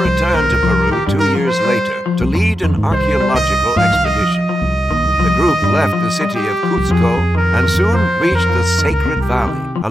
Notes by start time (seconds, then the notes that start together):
Already playing: F3 C5
0.05 C2
0.33 A#1 D#3 A#4
0.49 C2
0.62 C2 F3
0.91 D#3 G4
1.07 G2 G3
1.19 A#4
1.35 F3
1.47 C5
1.65 G3
2.06 F3
2.21 C2
2.34 F2, muted clean electric guitar stroke
2.63 F2 D#3
2.78 G#2
2.91 C2 D#3 C5
3.20 G3
3.34 C2 D#3 D#5
3.62 muted fingered electric bass stroke
3.76 G#2 F3 F5
3.91 C2 D#3
4.05 D#5
4.20 F3
4.34 D#5
4.49 F3
4.62 C2
4.90 A#1 D#3
5.05 C2
5.18 C2 F3
5.49 D#3
5.62 G2 G3
5.93 F3
6.21 G3
6.34 G4
6.63 F3
6.77 C2
6.89 F2 F3 G#4
7.17 F2
7.35 D#3 A#4
7.63 D#3
7.74 F2
7.93 F3 C5
8.21 D#3
8.32 F2 A#4
8.49 F3
8.78 D#3
8.89 C#2 A#4
9.06 C3
9.17 C2
9.21 G4
9.46 C3 D#3
9.76 F3